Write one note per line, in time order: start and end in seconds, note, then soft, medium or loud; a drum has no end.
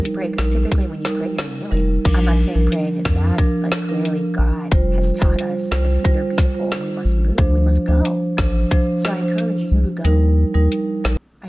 0.00 0.34 G3 medium
0.00 0.34 D#4 medium
0.00 0.34 A#4 medium
0.05 closed hi-hat medium
0.38 0.65 A#1 loud
0.38 0.69 G3 medium
0.38 0.69 D#4 medium
0.38 0.69 A#4 medium
0.38 snare loud
0.72 kick medium
0.72 closed hi-hat medium
1.05 1.17 G3 medium
1.05 1.17 D#4 medium
1.05 1.17 A#4 medium
1.05 snare medium
1.38 snare loud
1.38 closed hi-hat medium
1.71 1.98 F1 medium
1.71 1.84 G3 medium
1.71 1.84 D#4 medium
1.71 1.84 A#4 medium
2.05 2.45 A#1 loud
2.05 2.17 F3 medium
2.05 2.17 D4 medium
2.05 2.17 A#4 loud
2.05 kick loud
2.05 closed hi-hat medium
2.05 crash loud
2.55 2.68 A#1 loud
2.55 3.01 F3 medium
2.55 3.01 D4 medium
2.55 3.01 A#4 medium
2.72 closed hi-hat medium
3.05 3.32 F2 loud
3.05 3.36 F3 medium
3.05 3.36 D4 medium
3.05 3.36 A#4 medium
3.05 kick medium
3.05 snare loud
3.38 3.84 F3 loud
3.38 3.84 D4 medium
3.38 3.85 A#4 loud
3.38 kick medium
3.38 closed hi-hat medium
3.72 snare loud
3.88 4.00 F3 medium
3.88 4.01 D4 medium
3.88 4.01 A#4 medium
4.05 closed hi-hat medium
4.38 4.52 A#1 medium
4.71 5.11 F1 loud
4.71 4.84 G3 medium
4.71 4.84 F4 medium
4.71 4.84 C5 loud
4.71 kick loud
4.71 closed hi-hat medium
5.21 5.35 F1 loud
5.21 5.67 G3 medium
5.21 5.68 F4 medium
5.21 5.68 C5 medium
5.21 kick loud
5.39 closed hi-hat medium
5.71 5.98 C2 loud
5.71 6.02 G3 medium
5.71 6.02 F4 medium
5.71 6.02 C5 medium
5.71 snare loud
6.05 6.51 G3 medium
6.05 6.51 F4 medium
6.05 6.51 C5 loud
6.05 kick loud
6.05 closed hi-hat medium
6.38 kick medium
6.38 snare medium
6.54 6.67 G3 medium
6.54 6.67 F4 medium
6.54 6.67 C5 medium
6.72 snare loud
6.72 closed hi-hat medium
7.05 7.31 A1 medium
7.38 7.78 D2 loud
7.38 7.50 F3 medium
7.38 7.50 D4 medium
7.38 7.51 C5 loud
7.38 kick loud
7.38 closed hi-hat medium
7.88 8.01 D2 medium
7.88 8.34 F3 medium
7.88 8.34 D4 medium
7.88 8.34 C5 medium
8.05 closed hi-hat medium
8.38 8.65 A1 loud
8.38 8.69 F3 medium
8.38 8.69 D4 medium
8.38 8.69 C5 medium
8.38 kick medium
8.38 snare loud
8.71 9.17 F3 medium
8.71 9.17 D4 medium
8.71 9.18 C5 loud
8.71 kick medium
8.71 closed hi-hat medium
9.05 snare loud
9.21 9.34 F3 medium
9.21 9.34 D4 medium
9.21 9.34 C5 medium
9.38 closed hi-hat medium
9.71 9.85 C2 loud
10.04 10.44 D#2 loud
10.04 10.17 G3 medium
10.04 10.17 D#4 medium
10.04 10.17 A#4 loud
10.04 closed hi-hat medium
10.54 10.68 D#2 loud
10.54 11.01 G3 medium
10.54 11.01 D#4 medium
10.54 11.01 A#4 medium
10.72 closed hi-hat medium
11.04 11.17 A#1 loud
11.04 11.17 G3 medium
11.04 11.17 D#4 medium
11.04 11.17 A#4 medium
11.04 snare loud